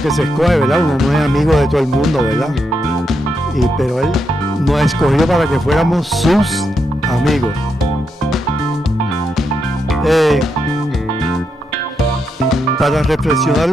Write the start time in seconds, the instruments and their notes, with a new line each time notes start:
0.10 fingered electric bass D2, clean electric guitar C4 F4 A4
0.21 fingered electric bass D3, clean electric guitar C4 F4 A4, open hi-hat
0.36 muted clean electric guitar stroke, closed hi-hat
0.47 fingered electric bass A2, muted clean electric guitar stroke, kick, closed hi-hat
0.61 clean electric guitar C4 F4 A4
0.73 fingered electric bass F2, clean electric guitar C4 F4 A4, open hi-hat
0.88 muted clean electric guitar stroke, closed hi-hat
0.99 fingered electric bass D2, muted clean electric guitar stroke, kick, snare, clap, closed hi-hat
1.14 clean electric guitar C4 F4 A4
1.26 fingered electric bass C2, clean electric guitar C4 F4 C5, open hi-hat
1.40 muted clean electric guitar stroke, closed hi-hat
1.52 fingered electric bass D2, clean electric guitar C4 F4 A4, kick, closed hi-hat
1.67 muted clean electric guitar stroke
1.78 muted clean electric guitar stroke, open hi-hat
1.93 fingered electric bass D2, clean electric guitar C4 F4 C5, closed hi-hat
2.05 kick, snare, clap, closed hi-hat
2.19 fingered electric bass D2, clean electric guitar C4 F4 A4
2.30 fingered electric bass D3, clean electric guitar C4 F4 A4, open hi-hat
2.46 muted clean electric guitar stroke, closed hi-hat
2.57 fingered electric bass A2, muted clean electric guitar stroke, kick, closed hi-hat
2.72 clean electric guitar C4 F4 A4
2.83 fingered electric bass F2, clean electric guitar C4 F4 A4, open hi-hat
2.98 muted clean electric guitar stroke, closed hi-hat
3.09 fingered electric bass D2, muted clean electric guitar stroke, kick, snare, clap, closed hi-hat
3.26 clean electric guitar C4 F4 A4
3.35 fingered electric bass F1, clean electric guitar C4 F4 C5, open hi-hat
3.51 muted clean electric guitar stroke, closed hi-hat
3.62 fingered electric bass G1, clean electric guitar A#3 F4 A4, kick, closed hi-hat
3.77 muted clean electric guitar stroke
3.88 muted clean electric guitar stroke, open hi-hat
4.03 fingered electric bass G1, clean electric guitar A#3 F4 A#4, closed hi-hat
4.14 muted clean electric guitar stroke, kick, snare, clap, closed hi-hat
4.29 fingered electric bass G1, clean electric guitar A#3 F4 A4
4.40 fingered electric bass G2, clean electric guitar A#3 F4 A4, open hi-hat
4.55 muted clean electric guitar stroke, closed hi-hat
4.67 fingered electric bass D2, muted clean electric guitar stroke, kick, closed hi-hat
4.81 clean electric guitar A#3 F4 A4
4.93 fingered electric bass A#1, clean electric guitar A#3 F4 A4, open hi-hat
5.08 muted clean electric guitar stroke, closed hi-hat
5.19 fingered electric bass G1, muted clean electric guitar stroke, kick, snare, clap, closed hi-hat
5.33 clean electric guitar A#3 F4 A4
5.45 fingered electric bass F1, clean electric guitar A#3 F4 A#4, open hi-hat
5.60 muted clean electric guitar stroke, closed hi-hat
5.72 fingered electric bass G1, clean electric guitar A#3 F4 A4, kick, closed hi-hat
5.87 muted clean electric guitar stroke
5.98 muted clean electric guitar stroke, open hi-hat
6.12 fingered electric bass G1, clean electric guitar A#3 F4 A#4, closed hi-hat
6.25 kick, snare, clap, closed hi-hat
6.39 fingered electric bass G1, clean electric guitar A#3 F4 A4
6.50 fingered electric bass G2, clean electric guitar A#3 F4 A4, open hi-hat
6.65 muted clean electric guitar stroke, closed hi-hat
6.77 fingered electric bass D2, muted clean electric guitar stroke, kick, closed hi-hat
6.92 muted clean electric guitar stroke
7.03 fingered electric bass A#1, clean electric guitar A#3 F4 A4, open hi-hat
7.17 clean electric guitar A#3 F4 A4, closed hi-hat
7.28 fingered electric bass G1, muted clean electric guitar stroke, kick, snare, clap, closed hi-hat
7.43 clean electric guitar A#3 F4 A4
7.54 fingered electric bass C2, clean electric guitar A#3 F4 A#4, open hi-hat
7.70 muted clean electric guitar stroke, closed hi-hat
7.81 fingered electric bass D2, clean electric guitar C4 F4 A4, kick, closed hi-hat
7.96 muted clean electric guitar stroke
8.07 muted clean electric guitar stroke, open hi-hat
8.21 fingered electric bass D2, clean electric guitar C4 F4 C5, closed hi-hat
8.32 muted clean electric guitar stroke, kick, snare, clap, closed hi-hat
8.47 fingered electric bass D2, clean electric guitar C4 F4 A4
8.58 fingered electric bass D3, clean electric guitar C4 F4 A4, open hi-hat
8.74 muted clean electric guitar stroke, closed hi-hat
8.85 fingered electric bass A2, muted clean electric guitar stroke, kick, closed hi-hat
9.00 clean electric guitar C4 F4 A4
9.11 fingered electric bass F2, clean electric guitar C4 F4 A4, open hi-hat
9.25 muted clean electric guitar stroke, closed hi-hat
9.37 fingered electric bass D2, muted clean electric guitar stroke, kick, snare, clap, closed hi-hat
9.51 clean electric guitar C4 F4 A4
9.62 fingered electric bass C2, clean electric guitar C4 F4 C5, open hi-hat
9.76 muted clean electric guitar stroke, closed hi-hat
9.88 fingered electric bass D2, clean electric guitar C4 F4 A4, kick, closed hi-hat
10.04 muted clean electric guitar stroke
10.16 muted clean electric guitar stroke, open hi-hat
10.30 fingered electric bass D2, clean electric guitar C4 F4 C5, closed hi-hat
10.42 muted clean electric guitar stroke, kick, snare, clap, closed hi-hat
10.56 fingered electric bass D2, clean electric guitar C4 F4 A4
10.67 fingered electric bass D3, clean electric guitar C4 F4 A4, open hi-hat
10.82 muted clean electric guitar stroke, closed hi-hat
10.94 fingered electric bass A2, muted clean electric guitar stroke, kick, closed hi-hat
11.09 clean electric guitar C4 F4 A4
11.20 fingered electric bass F2, clean electric guitar C4 F4 A4, open hi-hat
11.35 muted clean electric guitar stroke, closed hi-hat
11.62 muted clean electric guitar stroke
11.73 clean electric guitar C4 F4 C5
11.88 muted clean electric guitar stroke
11.99 fingered electric bass C2, clean electric guitar F4 A#4 D5, kick, crash
12.15 muted clean electric guitar stroke
12.25 muted clean electric guitar stroke, open hi-hat
12.40 fingered electric bass C3, clean electric guitar F4 A#4 E5
12.52 fingered electric bass C3, kick, snare, clap, closed hi-hat
12.67 clean electric guitar F4 A#4 D5
12.78 clean electric guitar F4 A#4 E5, open hi-hat
12.93 fingered electric bass C2, muted clean electric guitar stroke
13.04 muted clean electric guitar stroke, kick, closed hi-hat
13.19 fingered electric bass C2, muted clean electric guitar stroke
13.30 fingered electric bass C3, clean electric guitar F4 A#4 D5, open hi-hat
13.45 clean electric guitar F4 A#4 E5
13.56 fingered electric bass G2, muted clean electric guitar stroke, kick, snare, clap, closed hi-hat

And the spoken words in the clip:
que se escoge, ¿verdad? Uno no es amigo de todo el mundo, ¿verdad? Y, pero Él nos escogió para que fuéramos sus amigos. Eh, para reflexionar